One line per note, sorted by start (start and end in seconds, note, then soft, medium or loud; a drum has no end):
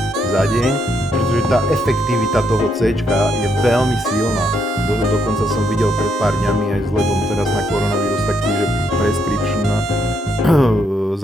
0.00 0.13 G5 loud
0.14 0.53 C4 medium
0.14 0.54 D#4 medium
0.14 0.54 F4 medium
0.14 0.54 G#4 medium
0.14 0.54 C5 medium
0.14 0.59 D#5 loud
0.26 muted fingered electric bass stroke soft
0.38 0.66 G#1 medium
0.62 1.02 C4 medium
0.62 1.02 D#4 medium
0.62 1.02 F4 medium
0.62 1.02 G#4 medium
0.62 1.02 C5 medium
0.62 1.08 F5 loud
0.87 0.96 A#1 medium
1.00 1.09 F#1 medium
1.11 1.39 F1 loud
1.11 1.31 C4 loud
1.11 1.31 C#4 medium
1.11 1.31 F4 medium
1.11 1.32 G#4 medium
1.11 1.32 C5 loud
1.11 1.87 C#5 medium
1.36 1.55 C4 medium
1.36 1.56 C#4 medium
1.36 1.56 F4 medium
1.36 1.56 G#4 medium
1.36 1.56 C5 medium
1.48 1.76 G1 medium
1.61 2.00 C#4 medium
1.61 2.00 F4 medium
1.61 2.00 G#4 medium
1.61 2.00 C5 medium
1.61 2.00 C#5 medium
1.85 2.03 G#1 medium
1.85 2.83 C5 medium
2.11 2.49 C4 medium
2.11 2.49 C#4 medium
2.11 2.49 F4 medium
2.11 2.49 G#4 medium
2.11 2.49 C5 medium
2.23 muted fingered electric bass stroke soft
2.33 2.61 G#1 medium
2.59 2.97 C4 loud
2.59 2.97 C#4 medium
2.59 2.98 F4 medium
2.59 2.98 G#4 medium
2.59 2.98 D#5 loud
2.82 2.91 A#1 medium
2.94 3.04 A1 medium
3.07 3.34 G#1 loud
3.07 3.26 C4 medium
3.07 3.26 D#4 medium
3.07 3.27 G4 medium
3.07 3.27 G#4 medium
3.07 3.27 C5 loud
3.07 3.42 G#5 loud
3.31 3.50 C4 medium
3.31 3.51 D#4 medium
3.31 3.51 G4 medium
3.31 3.51 G#4 medium
3.31 3.51 C5 medium
3.42 3.70 G1 medium
3.42 3.56 G5 loud
3.56 3.95 C4 medium
3.56 3.95 D#4 medium
3.56 3.95 G4 medium
3.56 3.95 G#4 medium
3.56 3.95 A#4 medium
3.56 4.04 G5 loud
3.79 3.98 G#1 medium
4.04 4.43 C4 medium
4.04 4.43 D#4 medium
4.04 4.43 G4 medium
4.04 4.44 G#4 medium
4.04 4.42 D#5 loud
4.04 4.44 D#5 medium
4.16 muted fingered electric bass stroke soft
4.28 4.56 G#1 medium
4.42 4.56 C#5 loud
4.52 4.92 C4 medium
4.52 4.92 D#4 medium
4.52 4.92 G4 medium
4.52 4.92 G#4 medium
4.52 4.92 C5 medium
4.52 5.02 F5 loud
4.77 4.86 A#1 medium
4.89 4.98 A1 medium
5.01 5.29 G#1 loud
5.01 5.21 C4 loud
5.01 5.21 D#4 medium
5.01 5.21 G4 medium
5.01 5.21 G#4 medium
5.01 5.21 C5 loud
5.01 5.29 D#5 medium
5.25 5.45 C4 medium
5.25 5.45 D#4 medium
5.25 5.45 G4 medium
5.25 5.45 G#4 medium
5.25 5.46 C5 medium
5.25 5.53 C#5 medium
5.38 5.65 G1 medium
5.49 5.88 C4 medium
5.49 5.89 D#4 medium
5.49 5.89 G4 medium
5.49 5.89 G#4 medium
5.49 5.89 C5 medium
5.49 5.76 C5 medium
5.75 6.02 G#1 loud
5.75 6.69 C5 medium
5.97 6.37 C4 medium
5.97 6.37 D#4 medium
5.97 6.38 G4 medium
5.97 6.38 G#4 medium
5.97 6.38 D#5 medium
6.24 6.33 G#1 loud
6.36 6.54 A#1 medium
6.47 6.86 C4 medium
6.47 6.87 D#4 medium
6.47 6.86 G4 medium
6.47 6.87 G#4 medium
6.47 6.87 C5 loud
6.73 6.82 G#1 medium
6.85 6.94 F#1 loud
6.95 7.24 F1 loud
6.95 7.15 C4 loud
6.95 7.15 D#4 medium
6.95 7.16 F4 medium
6.95 7.16 G#4 medium
6.95 7.16 C5 loud
6.95 7.43 G#5 loud
7.20 7.40 C4 medium
7.20 7.40 D#4 medium
7.20 7.40 F4 medium
7.20 7.40 G#4 medium
7.20 7.41 C5 medium
7.33 7.61 G1 medium
7.44 7.83 C4 medium
7.44 7.84 D#4 medium
7.44 7.84 F4 medium
7.44 7.84 G#4 medium
7.44 7.51 A4 medium
7.44 7.71 G5 loud
7.52 7.87 A#4 medium
7.69 7.88 G#1 medium
7.69 7.95 F5 loud
7.92 8.32 C4 medium
7.92 8.32 D#4 medium
7.92 8.32 F4 medium
7.92 8.32 G#4 medium
7.92 8.33 C5 medium
7.92 8.41 D#5 loud
8.06 muted fingered electric bass stroke soft
8.18 8.46 G#1 medium
8.41 8.81 C4 medium
8.41 8.82 D#4 medium
8.41 8.82 F4 medium
8.41 8.49 G4 medium
8.41 8.82 D#5 medium
8.41 8.92 F5 loud
8.50 8.85 G#4 medium
8.67 8.76 A#1 medium
8.79 8.88 F#1 medium
8.90 9.19 F1 loud
8.90 9.10 C4 medium
8.90 9.11 C#4 medium
8.90 9.11 F4 medium
8.90 9.11 G#4 medium
8.90 9.11 C5 loud
8.90 9.40 C#5 medium
9.15 9.35 C4 medium
9.15 9.35 C#4 medium
9.15 9.35 F4 medium
9.15 9.35 G#4 medium
9.15 9.35 C5 medium
9.28 9.55 G1 medium
9.39 9.78 C4 medium
9.39 9.79 C#4 medium
9.39 9.79 F4 medium
9.39 9.79 G#4 medium
9.39 9.79 C5 medium
9.39 9.64 D#5 medium
9.64 9.82 G#1 medium
9.64 10.58 F5 loud
9.89 9.98 G#1 loud
9.89 10.27 C4 medium
9.89 10.28 C#4 medium
9.89 10.28 F4 medium
9.89 10.28 G#4 medium
9.89 10.28 C5 medium
10.01 10.10 A#1 medium
10.26 10.44 G#1 loud
10.38 10.77 C4 medium
10.38 10.77 C#4 medium
10.38 10.77 F4 medium
10.38 10.77 G#4 medium
10.38 10.77 C5 loud
10.50 10.59 G#1 medium
10.63 10.80 A1 medium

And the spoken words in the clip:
za deň, pretože tá efektivita toho C je veľmi silná. Do, dokonca som videl pred pár dňami aj vzhľadom teraz na koronavírus taký, že prescription z